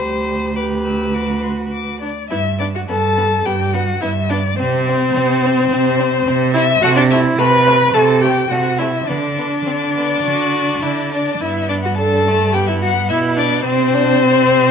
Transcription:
Already playing: cello D2, viola G4, violin C5 B5
0.56 viola G4, violin B4 D6
0.85 violin E6
1.14 viola F#4, violin D6
1.44 violin C6
1.72 violin D6
2.01 viola D4, violin D5
2.30 cello G2, violin B3 E5, viola E4
2.59 violin B3 D5, viola D4
2.75 viola F#4, violin F#5
2.88 cello G2, violin B3 A5, viola A4
3.17 violin B3
3.45 cello G2, violin B3 G5, viola G4
3.74 violin B3 F#5, viola F#4
4.02 cello G2, violin B3 E5, viola E4
4.30 violin B3 D5, viola D4
4.58 cello C3, viola C4, violin C4 C5
4.88 violin C4
5.15 cello C3, violin C4
5.45 violin C4
5.71 cello C3, violin C4
5.99 violin C4
6.27 cello C3, violin C4
6.54 violin C4 E5, viola E4
6.82 cello C3, violin A3 F#5, viola F#4
6.96 viola D4, violin D5
7.10 violin A3 E5, viola E4
7.39 cello C3, violin A3 B5, viola B4
7.67 violin A3
7.93 cello C3, violin A3 A5, viola A4
8.22 violin A3 G5, viola G4
8.50 cello C3, violin A3 F#5, viola F#4
8.79 violin A3 E5, viola E4
9.07 cello D3, violin B3 D5, viola D4
9.38 violin B3
9.65 cello D3, violin C4
9.95 violin B3
10.23 cello D3, violin F#4
10.82 cello D3, violin E4
11.12 violin D4 D5, viola D4
11.41 cello G2, violin B3 E5, viola E4
11.69 viola D4, violin D5
11.84 viola F#4, violin F#5
11.97 violin D4 A5, viola A4
12.28 violin A3
12.54 violin B3 G5, viola G4
12.67 viola E4, violin E5
12.82 viola F#4, violin F#5
13.09 cello B2, viola E4, violin E5
13.37 viola D4, violin D5
13.64 cello C3, viola C4, violin C4 C5
13.94 violin D4
14.21 violin C4

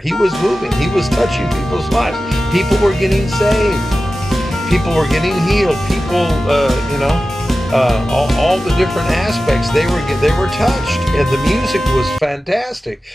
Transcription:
0.10 melodica A#4
0.31 melodica G4, snare
0.64 melodica G#4
0.71 fingered electric bass C2, clean electric guitar A#3 G4, melodica G4, kick, closed hi-hat
0.92 clean electric guitar D#4
1.02 fingered electric bass C2
1.11 fingered electric bass G1, clean electric guitar A#3, melodica F4, kick, snare, closed hi-hat
1.31 fingered electric bass C2, clean electric guitar D#4
1.51 fingered electric bass C3, clean electric guitar A#3, melodica G4, kick, closed hi-hat
1.71 fingered electric bass D2, clean electric guitar G4
1.91 clean electric guitar D#4, melodica G4, kick, snare, closed hi-hat
2.12 clean electric guitar A#3, melodica A#4
2.31 fingered electric bass C2, clean electric guitar A#3 G4, kick, closed hi-hat
2.51 clean electric guitar D#4, open hi-hat
2.62 fingered electric bass C2
2.71 fingered electric bass G1, clean electric guitar A#3, kick, snare, closed hi-hat
2.91 fingered electric bass C2, clean electric guitar D#4, open hi-hat
3.11 fingered electric bass C3, clean electric guitar A#3, kick, closed hi-hat
3.31 fingered electric bass C2, clean electric guitar G4, melodica A#4, open hi-hat
3.51 fingered electric bass G1, clean electric guitar D#4, kick, snare, closed hi-hat
3.72 fingered electric bass A#1, clean electric guitar A#3, open hi-hat
3.91 fingered electric bass G1, clean electric guitar F3 G4, melodica G4, kick, closed hi-hat
4.12 clean electric guitar C4, open hi-hat
4.22 fingered electric bass G1, clean electric guitar D4
4.30 fingered electric bass D2, clean electric guitar A#3, melodica C5, kick, snare, closed hi-hat
4.50 fingered electric bass G2, clean electric guitar D4, melodica A#4, open hi-hat
4.71 fingered electric bass G2, clean electric guitar A#3, melodica G4, kick, closed hi-hat
4.90 fingered electric bass A#1, clean electric guitar G4, open hi-hat
5.10 clean electric guitar D4, melodica F4, kick, snare, closed hi-hat
5.30 clean electric guitar A#3, melodica G#4, open hi-hat
5.49 fingered electric bass G1, clean electric guitar F3 G4, melodica G4, kick, closed hi-hat
5.71 clean electric guitar D4, open hi-hat
5.81 fingered electric bass G1
5.90 fingered electric bass D2, clean electric guitar A#3, melodica G4, kick, snare, closed hi-hat
6.07 melodica F4, open hi-hat
6.11 fingered electric bass G2, clean electric guitar D4
6.29 fingered electric bass G2, clean electric guitar A#3, kick, closed hi-hat
6.49 fingered electric bass G1, clean electric guitar G4, melodica A#4, open hi-hat
6.68 clean electric guitar D4, kick, snare, closed hi-hat
6.89 fingered electric bass G#1, clean electric guitar A#3, open hi-hat
7.07 fingered electric bass A#1, clean electric guitar F3 G#4, melodica G#4, kick, closed hi-hat
7.29 clean electric guitar C4, open hi-hat
7.40 fingered electric bass A#1, clean electric guitar D4
7.47 fingered electric bass F2, clean electric guitar A#3, melodica C5, kick, snare, closed hi-hat
7.68 fingered electric bass A#2, clean electric guitar D4, melodica A#4, open hi-hat
7.87 fingered electric bass A#2, clean electric guitar A#3, melodica G4, kick, closed hi-hat
8.09 fingered electric bass C2, clean electric guitar G#4, open hi-hat
8.28 clean electric guitar D4, melodica F4, kick, snare, closed hi-hat
8.48 clean electric guitar A#3, melodica G4, open hi-hat
8.69 fingered electric bass A#1, clean electric guitar F3 G#4, melodica F4, kick, closed hi-hat
8.89 clean electric guitar D4, open hi-hat
8.99 fingered electric bass A#1
9.08 fingered electric bass F2, clean electric guitar A#3, melodica G#4, kick, snare, closed hi-hat
9.28 fingered electric bass A#2, clean electric guitar D4, melodica F4, open hi-hat
9.48 fingered electric bass A#2, clean electric guitar A#3, kick, closed hi-hat
9.68 fingered electric bass A#1, clean electric guitar G#4, melodica A#4, open hi-hat
9.88 clean electric guitar D4, melodica G#4, kick, snare, closed hi-hat
10.08 fingered electric bass G1, clean electric guitar A#3, open hi-hat
10.27 fingered electric bass F1, clean electric guitar C4 G#4, melodica G#4, kick, closed hi-hat
10.48 clean electric guitar D#4, open hi-hat
10.58 fingered electric bass F1
10.67 fingered electric bass C2, clean electric guitar C4, melodica A#4, kick, snare, closed hi-hat
10.86 fingered electric bass F2, clean electric guitar D#4, melodica C5, open hi-hat
11.07 fingered electric bass F2, clean electric guitar C4, kick, closed hi-hat
11.26 fingered electric bass G1, clean electric guitar G#4, open hi-hat
11.45 clean electric guitar D#4, kick, snare, closed hi-hat
11.67 clean electric guitar C4, open hi-hat
11.86 fingered electric bass F1, clean electric guitar C4 G#4, kick, closed hi-hat
12.07 clean electric guitar D#4, open hi-hat

